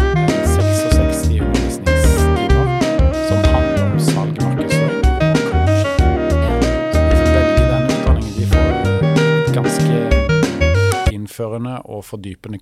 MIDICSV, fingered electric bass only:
0, 0, Header, 1, 3, 480
1, 0, Start_track
1, 0, Tempo, 634249
1, 692, Time_signature, 4, 2, 24, 8
1, 8407, End_track
2, 0, Start_track
2, 0, Title_t, "Fingered electric bass"
2, 0, Program_c, 0, 33
2, 101, Note_on_c, 0, 51, 81
2, 192, Note_off_c, 0, 51, 0
2, 341, Note_on_c, 0, 39, 94
2, 448, Note_off_c, 0, 39, 0
2, 448, Note_on_c, 0, 43, 98
2, 559, Note_off_c, 0, 43, 0
2, 692, Note_on_c, 0, 39, 88
2, 801, Note_off_c, 0, 39, 0
2, 933, Note_on_c, 0, 39, 87
2, 1042, Note_off_c, 0, 39, 0
2, 1063, Note_on_c, 0, 34, 82
2, 1262, Note_off_c, 0, 34, 0
2, 1408, Note_on_c, 0, 39, 82
2, 1608, Note_off_c, 0, 39, 0
2, 1646, Note_on_c, 0, 39, 96
2, 1758, Note_off_c, 0, 39, 0
2, 1892, Note_on_c, 0, 48, 81
2, 2090, Note_off_c, 0, 48, 0
2, 2263, Note_on_c, 0, 39, 78
2, 2352, Note_off_c, 0, 39, 0
2, 2496, Note_on_c, 0, 43, 78
2, 2588, Note_off_c, 0, 43, 0
2, 2612, Note_on_c, 0, 39, 81
2, 2721, Note_off_c, 0, 39, 0
2, 2846, Note_on_c, 0, 43, 84
2, 2957, Note_off_c, 0, 43, 0
2, 2979, Note_on_c, 0, 51, 86
2, 3268, Note_off_c, 0, 51, 0
2, 3329, Note_on_c, 0, 48, 88
2, 3439, Note_off_c, 0, 48, 0
2, 3570, Note_on_c, 0, 51, 86
2, 3679, Note_off_c, 0, 51, 0
2, 3946, Note_on_c, 0, 51, 84
2, 4033, Note_off_c, 0, 51, 0
2, 4186, Note_on_c, 0, 39, 94
2, 4286, Note_off_c, 0, 39, 0
2, 4286, Note_on_c, 0, 43, 97
2, 4397, Note_off_c, 0, 43, 0
2, 4531, Note_on_c, 0, 39, 89
2, 4640, Note_off_c, 0, 39, 0
2, 4768, Note_on_c, 0, 39, 98
2, 4878, Note_off_c, 0, 39, 0
2, 4894, Note_on_c, 0, 34, 93
2, 5096, Note_off_c, 0, 34, 0
2, 5246, Note_on_c, 0, 39, 86
2, 5446, Note_off_c, 0, 39, 0
2, 5487, Note_on_c, 0, 39, 100
2, 5597, Note_off_c, 0, 39, 0
2, 5733, Note_on_c, 0, 48, 82
2, 5930, Note_off_c, 0, 48, 0
2, 6105, Note_on_c, 0, 39, 81
2, 6192, Note_off_c, 0, 39, 0
2, 6337, Note_on_c, 0, 43, 78
2, 6428, Note_off_c, 0, 43, 0
2, 6456, Note_on_c, 0, 39, 89
2, 6562, Note_off_c, 0, 39, 0
2, 6686, Note_on_c, 0, 43, 82
2, 6797, Note_off_c, 0, 43, 0
2, 6817, Note_on_c, 0, 51, 90
2, 7107, Note_off_c, 0, 51, 0
2, 7165, Note_on_c, 0, 48, 99
2, 7276, Note_off_c, 0, 48, 0
2, 7409, Note_on_c, 0, 51, 93
2, 7518, Note_off_c, 0, 51, 0
2, 7786, Note_on_c, 0, 51, 88
2, 7873, Note_off_c, 0, 51, 0
2, 8025, Note_on_c, 0, 39, 94
2, 8135, Note_off_c, 0, 39, 0
2, 8135, Note_on_c, 0, 43, 103
2, 8242, Note_off_c, 0, 43, 0
2, 8374, Note_on_c, 0, 39, 88
2, 8407, Note_off_c, 0, 39, 0
2, 8407, End_track
3, 0, Start_track
3, 0, Title_t, "Muted fingered electric bass strokes"
3, 210, Note_on_c, 9, 29, 31
3, 286, Note_off_c, 9, 29, 0
3, 2127, Note_on_c, 9, 29, 33
3, 2202, Note_off_c, 9, 29, 0
3, 3462, Note_on_c, 9, 29, 34
3, 3537, Note_off_c, 9, 29, 0
3, 3811, Note_on_c, 9, 29, 34
3, 3887, Note_off_c, 9, 29, 0
3, 4056, Note_on_c, 9, 29, 34
3, 4132, Note_off_c, 9, 29, 0
3, 5969, Note_on_c, 9, 29, 35
3, 6045, Note_off_c, 9, 29, 0
3, 6206, Note_on_c, 9, 29, 40
3, 6282, Note_off_c, 9, 29, 0
3, 7307, Note_on_c, 9, 29, 37
3, 7383, Note_off_c, 9, 29, 0
3, 7654, Note_on_c, 9, 29, 37
3, 7730, Note_off_c, 9, 29, 0
3, 7894, Note_on_c, 9, 29, 35
3, 7970, Note_off_c, 9, 29, 0
3, 8407, End_track
0, 0, End_of_file